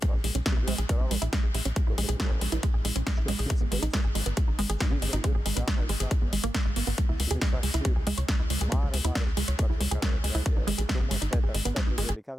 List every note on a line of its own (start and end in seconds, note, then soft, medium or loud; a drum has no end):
0.02 0.10 G#3 loud
0.02 kick loud
0.02 closed hi-hat medium
0.13 0.20 A#1 medium
0.13 0.21 G#4 medium
0.24 0.31 A#1 loud
0.24 0.31 G#3 medium
0.24 open hi-hat loud
0.35 0.42 B1 loud
0.35 0.42 C#4 medium
0.35 closed hi-hat medium
0.46 0.53 G#3 medium
0.46 kick loud
0.46 snare loud
0.46 closed hi-hat medium
0.57 0.63 A#1 medium
0.57 0.64 E4 medium
0.67 0.74 A#1 loud
0.67 0.75 G#3 loud
0.67 open hi-hat loud
0.78 0.85 A#1 medium
0.78 0.86 G#4 medium
0.78 closed hi-hat medium
0.89 0.97 G#3 medium
0.89 kick loud
0.89 closed hi-hat medium
1.00 1.07 A#1 medium
1.00 1.07 C#4 medium
1.11 1.18 A#1 loud
1.11 1.18 G#3 medium
1.11 open hi-hat loud
1.22 1.29 A#1 loud
1.22 1.29 E4 medium
1.22 closed hi-hat medium
1.33 1.40 G#3 loud
1.33 kick loud
1.33 snare loud
1.33 closed hi-hat medium
1.44 1.50 A#1 medium
1.44 1.51 G#4 medium
1.54 1.61 A#1 loud
1.54 1.62 G#3 medium
1.54 open hi-hat loud
1.65 1.72 A#1 medium
1.65 1.73 C#4 medium
1.65 closed hi-hat medium
1.76 1.84 G#3 medium
1.76 kick loud
1.76 closed hi-hat medium
1.87 1.94 A#1 medium
1.87 1.94 E4 medium
1.98 2.05 A#1 loud
1.98 2.05 G#3 loud
1.98 open hi-hat loud
2.09 2.16 B1 medium
2.09 2.16 G#4 medium
2.09 closed hi-hat medium
2.20 2.27 G#3 medium
2.20 kick loud
2.20 snare loud
2.20 closed hi-hat medium
2.30 2.37 A#1 medium
2.30 2.38 C#4 medium
2.41 2.48 A#1 loud
2.41 2.49 G#3 medium
2.41 open hi-hat loud
2.52 2.59 A#1 medium
2.52 2.60 E4 medium
2.52 closed hi-hat medium
2.63 2.71 G#3 loud
2.63 kick loud
2.63 closed hi-hat medium
2.74 2.81 A#1 medium
2.74 2.81 G#4 medium
2.85 2.92 A#1 loud
2.85 2.92 G#3 medium
2.85 open hi-hat loud
2.96 3.03 A#1 loud
2.96 3.03 C#4 medium
2.96 closed hi-hat medium
3.06 3.14 G#3 medium
3.06 kick loud
3.06 snare loud
3.06 closed hi-hat medium
3.17 3.24 A#1 medium
3.17 3.25 E4 medium
3.28 3.35 A#1 loud
3.28 3.36 G#3 loud
3.28 open hi-hat loud
3.39 3.46 A#1 loud
3.39 3.47 G#4 medium
3.39 open hi-hat medium
3.50 3.57 G#3 medium
3.50 kick loud
3.50 closed hi-hat medium
3.61 3.68 G#1 medium
3.61 3.68 B3 medium
3.72 3.79 G#1 loud
3.72 3.79 G#3 medium
3.72 open hi-hat loud
3.82 3.89 A#1 loud
3.82 3.90 D#4 medium
3.82 closed hi-hat medium
3.93 4.01 G#3 loud
3.93 kick loud
3.93 snare loud
3.93 closed hi-hat medium
4.04 4.11 G#1 medium
4.04 4.12 G#4 medium
4.15 4.22 G#1 loud
4.15 4.23 G#3 medium
4.15 open hi-hat loud
4.26 4.33 G#1 medium
4.26 4.34 B3 medium
4.26 closed hi-hat medium
4.37 4.44 G#3 medium
4.37 kick loud
4.37 closed hi-hat medium
4.48 4.55 G#1 medium
4.48 4.55 D#4 medium
4.59 4.66 G#1 loud
4.59 4.66 G#3 loud
4.59 open hi-hat loud
4.70 4.76 G#1 loud
4.70 4.77 G#4 medium
4.70 closed hi-hat medium
4.80 4.88 G#3 medium
4.80 kick loud
4.80 snare loud
4.80 closed hi-hat medium
4.91 4.98 G#1 medium
4.91 4.99 B3 medium
5.02 5.09 G#1 loud
5.02 5.10 G#3 medium
5.02 open hi-hat loud
5.13 5.20 G#1 medium
5.13 5.21 D#4 medium
5.13 closed hi-hat medium
5.24 5.31 G#3 loud
5.24 kick loud
5.24 closed hi-hat medium
5.35 5.42 G#1 medium
5.35 5.42 G#4 medium
5.46 5.53 G#1 loud
5.46 5.53 G#3 medium
5.46 open hi-hat loud
5.56 5.63 A#1 medium
5.56 5.64 B3 medium
5.56 closed hi-hat medium
5.67 5.75 G#3 medium
5.67 kick loud
5.67 snare loud
5.67 closed hi-hat medium
5.78 5.85 G#1 medium
5.78 5.86 D#4 medium
5.89 5.96 G#1 loud
5.89 5.97 G#3 medium
5.89 open hi-hat loud
6.00 6.07 G#1 medium
6.00 6.08 G#4 medium
6.00 closed hi-hat medium
6.11 6.18 G#3 medium
6.11 kick loud
6.11 closed hi-hat medium
6.22 6.29 G#1 medium
6.22 6.29 B3 medium
6.33 6.40 G#1 loud
6.33 6.40 G#3 medium
6.33 open hi-hat loud
6.44 6.50 G#1 loud
6.44 6.53 A#3 loud
6.44 closed hi-hat medium
6.54 6.59 A#3 loud
6.54 kick loud
6.54 snare loud
6.54 closed hi-hat medium
6.65 6.72 G#1 medium
6.65 6.76 G#3 loud
6.76 6.83 G#1 medium
6.76 6.84 B3 medium
6.76 open hi-hat loud
6.87 6.94 G#1 medium
6.87 6.97 B3 medium
6.87 open hi-hat medium
6.98 7.05 G#3 medium
6.98 kick loud
6.98 closed hi-hat medium
7.09 7.16 C#2 medium
7.09 7.16 E4 medium
7.20 7.27 C#2 loud
7.20 7.27 G#3 medium
7.20 open hi-hat loud
7.31 7.37 D#2 medium
7.31 7.38 G#4 medium
7.31 closed hi-hat medium
7.41 7.49 G#3 loud
7.41 kick loud
7.41 snare loud
7.41 closed hi-hat medium
7.52 7.59 C#2 medium
7.52 7.60 C#5 medium
7.63 7.70 C#2 loud
7.63 7.71 G#3 medium
7.63 open hi-hat loud
7.74 7.81 C#2 medium
7.74 7.81 E4 medium
7.74 closed hi-hat medium
7.85 7.92 G#3 medium
7.85 kick loud
7.85 closed hi-hat medium
7.96 8.03 C#2 medium
7.96 8.03 G#4 medium
8.07 8.14 C#2 loud
8.07 8.14 G#3 loud
8.07 open hi-hat loud
8.18 8.24 C#2 loud
8.18 8.25 C#5 medium
8.18 closed hi-hat medium
8.28 8.36 G#3 medium
8.28 kick loud
8.28 snare loud
8.28 closed hi-hat medium
8.39 8.46 C#2 medium
8.39 8.47 E4 medium
8.50 8.57 C#2 loud
8.50 8.58 G#3 medium
8.50 open hi-hat loud
8.61 8.68 C#2 medium
8.61 8.68 G#4 medium
8.61 closed hi-hat medium
8.72 8.79 G#3 loud
8.72 kick loud
8.72 closed hi-hat medium
8.83 8.90 C#2 medium
8.83 8.90 C#5 medium
8.94 9.01 C#2 loud
8.94 9.01 G#3 medium
8.94 open hi-hat loud
9.05 9.11 D#2 medium
9.05 9.12 E4 medium
9.05 closed hi-hat medium
9.15 9.23 G#3 medium
9.15 kick loud
9.15 snare loud
9.15 closed hi-hat medium
9.26 9.33 C#2 medium
9.26 9.34 G#4 medium
9.37 9.44 C#2 medium
9.37 9.44 G#3 loud
9.37 open hi-hat loud
9.48 9.55 C#2 medium
9.48 9.55 C#5 medium
9.48 closed hi-hat medium
9.59 9.66 G#3 medium
9.59 kick loud
9.59 closed hi-hat medium
9.70 9.77 C#2 medium
9.70 9.77 E4 medium
9.80 9.87 C#2 loud
9.80 9.88 G#3 medium
9.80 open hi-hat loud
9.91 9.98 C#2 loud
9.91 9.99 G#4 medium
9.91 closed hi-hat medium
10.02 10.10 G#3 loud
10.02 kick loud
10.02 snare loud
10.02 closed hi-hat medium
10.13 10.20 C#2 medium
10.13 10.20 C#5 medium
10.24 10.31 C#2 loud
10.24 10.31 G#3 medium
10.24 open hi-hat loud
10.35 10.42 C#2 medium
10.35 10.42 E4 medium
10.35 open hi-hat medium
10.46 10.53 G#3 medium
10.46 kick loud
10.46 closed hi-hat medium
10.56 10.64 G#1 medium
10.56 10.64 D#4 medium
10.67 10.74 G#1 loud
10.67 10.75 G#3 loud
10.67 open hi-hat loud
10.78 10.85 A#1 medium
10.78 10.86 G#4 medium
10.78 closed hi-hat medium
10.89 10.96 G#3 medium
10.89 kick loud
10.89 snare loud
10.89 closed hi-hat medium
11.00 11.07 G#1 medium
11.00 11.07 B3 medium
11.11 11.18 G#1 loud
11.11 11.18 G#3 medium
11.11 open hi-hat loud
11.22 11.29 G#1 medium
11.22 11.29 D#4 medium
11.22 closed hi-hat medium
11.33 11.40 G#3 loud
11.33 kick loud
11.33 closed hi-hat medium
11.43 11.50 G#1 medium
11.43 11.51 G#4 medium
11.54 11.61 G#1 loud
11.54 11.62 G#3 medium
11.54 open hi-hat loud
11.65 11.72 G#1 loud
11.65 11.73 B3 medium
11.65 closed hi-hat medium
11.76 11.84 G#3 medium
11.76 kick loud
11.76 snare loud
11.76 closed hi-hat medium
11.87 11.94 G#1 medium
11.87 11.94 D#4 medium
11.98 12.05 G#1 loud
11.98 12.05 G#3 loud
11.98 open hi-hat loud
12.09 12.16 G#1 medium
12.09 12.16 G#4 medium
12.09 closed hi-hat medium